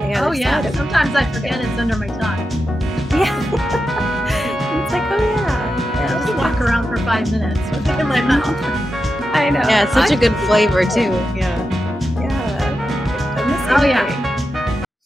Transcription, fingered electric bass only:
0.02 0.12 C#2 loud
0.15 0.28 C#2 medium
0.45 0.57 G#1 medium
0.61 0.72 C#2 medium
0.74 0.87 C#2 loud
0.90 1.01 A#1 medium
1.20 1.43 C#2 medium
1.63 2.08 A#1 loud
2.22 2.34 F#2 loud
2.52 2.75 D#2 loud
2.98 3.08 C#2 medium
3.11 3.56 C#2 loud
3.70 3.93 C#2 medium
4.00 4.23 G#1 loud
4.76 4.86 C#2 medium
4.89 5.01 C#2 loud
5.19 5.31 G#1 medium
5.34 5.45 C#2 medium
5.48 5.61 C#2 loud
5.65 5.75 A#1 medium
5.94 6.17 C#2 medium
6.37 6.83 A#1 medium
6.96 7.09 F#2 loud
7.26 7.49 D#2 loud
7.72 7.82 C#2 medium
7.86 8.31 C#2 loud
8.45 8.68 C#2 medium
8.74 8.97 G#1 medium
9.49 9.60 C#2 medium
9.62 9.75 C#2 medium
9.93 10.05 G#1 medium
10.09 10.19 C#2 medium
10.23 10.35 C#2 loud
10.39 10.49 A#1 medium
10.69 10.91 C#2 medium
11.11 11.57 A#1 medium
11.71 11.83 F#2 loud
12.01 12.23 D#2 loud
12.47 12.57 C#2 medium
12.60 13.05 C#2 loud
13.19 13.41 C#2 medium
13.49 13.72 G#1 medium
14.24 14.34 C#2 loud
14.38 14.50 C#2 medium
14.67 14.79 G#1 loud

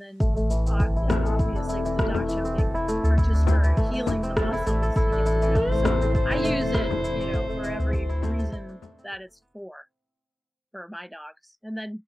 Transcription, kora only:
0.21 0.36 A3 medium
0.37 1.10 A3 medium
0.51 1.84 E3 medium
0.67 2.44 C4 medium
0.80 1.25 A4 medium
0.96 1.39 E4 medium
1.10 1.98 A3 loud
1.26 2.57 A4 medium
1.39 1.69 E4 medium
1.55 3.23 D4 medium
1.69 2.74 E4 medium
1.85 2.27 E3 medium
1.99 2.15 A3 medium
2.15 2.88 A3 medium
2.28 3.62 E3 medium
2.44 4.23 C4 medium
2.59 3.04 A4 medium
2.74 3.17 E4 loud
2.88 3.77 A3 loud
3.04 4.36 A4 medium
3.18 3.47 E4 medium
3.34 5.02 D4 medium
3.48 4.52 E4 medium
3.64 4.06 E3 medium
3.77 3.93 A3 loud
3.93 4.66 A3 medium
4.07 5.41 E3 medium
4.23 6.01 C4 medium
4.37 4.82 A4 medium
4.53 4.96 E4 loud
4.67 5.55 A3 loud
4.82 6.14 A4 medium
4.96 5.26 E4 medium
5.12 6.80 D4 medium
5.26 6.30 E4 medium
5.42 5.84 E3 medium
5.55 5.71 A3 medium
5.72 6.44 A3 medium
5.85 7.18 E3 medium
6.01 7.79 C4 medium
6.15 6.60 A4 medium
6.31 6.74 E4 loud
6.44 7.33 A3 medium
6.60 7.92 A4 medium
6.74 7.03 E4 medium
6.90 8.58 D4 medium
7.04 8.09 E4 medium
7.20 7.62 E3 medium
7.33 7.49 A3 loud
7.49 8.23 A3 medium
7.63 9.76 E3 medium
7.79 8.98 C4 medium
7.93 8.38 A4 medium
8.09 8.52 E4 loud
8.23 8.82 A3 loud
8.39 9.71 A4 medium
8.53 10.09 E4 loud
8.69 10.37 D4 medium
8.83 9.12 A3 medium
8.99 9.48 C4 medium
9.12 9.28 A3 loud
9.28 11.28 A3 medium
9.42 9.64 B3 loud
9.58 11.38 C4 medium

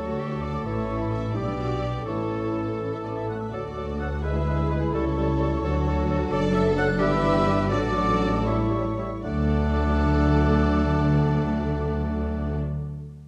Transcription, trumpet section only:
0.00 1.31 A4 medium
1.35 2.06 G4 medium
2.07 4.21 A4 medium
4.24 4.94 B4 medium
4.93 6.83 A4 medium
7.00 7.70 B4 medium
7.70 8.96 A4 medium
9.24 12.57 A4 medium

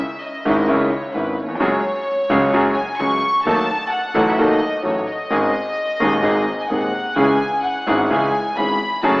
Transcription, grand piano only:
0.45 0.65 G#1 medium
0.45 0.66 G#2 medium
0.45 0.65 D#3 medium
0.45 0.66 G#3 medium
0.45 0.66 C#4 medium
0.45 0.65 E4 medium
0.68 0.88 C#2 medium
0.68 0.89 C#3 medium
0.68 0.89 D#3 medium
0.68 0.88 G#3 medium
0.68 0.89 C#4 medium
0.68 0.89 E4 medium
1.14 1.35 G#1 soft
1.14 1.35 G#2 soft
1.14 1.35 D#3 soft
1.14 1.35 G#3 soft
1.14 1.35 C#4 soft
1.14 1.35 E4 soft
1.42 1.50 D#2 soft
1.48 1.56 E2 medium
1.55 1.62 F2 medium
1.60 1.81 F#2 medium
1.60 1.81 F#3 medium
1.60 1.81 G#3 medium
1.60 1.81 C#4 medium
1.60 1.81 G#4 medium
2.30 2.50 C#2 medium
2.30 2.50 C#3 medium
2.30 2.50 F#3 medium
2.30 2.50 G#3 medium
2.30 2.50 C#4 medium
2.30 2.50 G#4 medium
2.53 2.74 F#2 medium
2.53 2.74 F#3 medium
2.53 2.73 G#3 medium
2.53 2.74 C#4 medium
2.53 2.74 G#4 medium
2.99 3.20 C#2 medium
2.99 3.20 C#3 medium
2.99 3.19 F#3 soft
2.99 3.20 G#3 soft
2.99 3.20 C#4 soft
2.99 3.20 G#4 soft
3.47 3.66 D#2 medium
3.47 3.66 D#3 medium
3.47 3.66 F#3 medium
3.47 3.66 A3 medium
3.47 3.67 D#4 medium
3.47 3.66 A4 medium
4.14 4.35 A1 medium
4.14 4.35 A2 medium
4.14 4.34 F#3 medium
4.14 4.35 A3 medium
4.14 4.35 D#4 medium
4.14 4.35 A4 medium
4.38 4.58 D#2 medium
4.38 4.58 D#3 medium
4.38 4.58 F#3 medium
4.38 4.58 A3 medium
4.38 4.58 D#4 medium
4.38 4.58 A4 medium
4.83 5.04 A1 medium
4.83 5.04 A2 medium
4.83 5.04 F#3 soft
4.83 5.04 A3 soft
4.83 5.04 D#4 soft
4.83 5.04 A4 soft
5.30 5.50 G#1 medium
5.30 5.50 G#2 medium
5.30 5.50 D#3 medium
5.30 5.50 G#3 medium
5.30 5.50 C#4 medium
5.30 5.51 G#4 medium
6.00 6.20 D#1 medium
6.00 6.20 D#2 medium
6.00 6.20 D#3 medium
6.00 6.20 G#3 medium
6.00 6.20 C#4 medium
6.00 6.20 G#4 medium
6.23 6.43 G#1 medium
6.23 6.43 G#2 medium
6.23 6.43 D#3 medium
6.23 6.43 G#3 medium
6.23 6.43 C4 medium
6.23 6.43 G#4 medium
6.70 6.90 D#1 soft
6.70 6.90 D#2 soft
6.70 6.89 D#3 soft
6.70 6.90 G#3 soft
6.70 6.90 C4 soft
6.70 6.90 G#4 soft
7.16 7.36 C#2 medium
7.16 7.36 C#3 medium
7.16 7.36 E3 medium
7.16 7.36 G#3 medium
7.16 7.36 C#4 medium
7.16 7.37 G#4 medium
7.87 8.06 G#1 medium
7.87 8.07 G#2 medium
7.87 8.06 E3 medium
7.87 8.06 G#3 medium
7.87 8.07 C#4 medium
7.87 8.07 G#4 medium
8.10 8.30 C#2 medium
8.10 8.30 C#3 medium
8.10 8.30 E3 medium
8.10 8.30 G#3 medium
8.10 8.30 C#4 medium
8.10 8.30 G#4 medium
8.57 8.76 G#1 soft
8.57 8.76 G#2 soft
8.57 8.76 E3 soft
8.57 8.76 G#3 soft
8.57 8.76 C#4 soft
8.57 8.76 G#4 soft
9.03 9.20 F#2 medium
9.03 9.20 F#3 medium
9.03 9.20 A3 medium
9.03 9.20 C#4 medium
9.03 9.20 G#4 medium

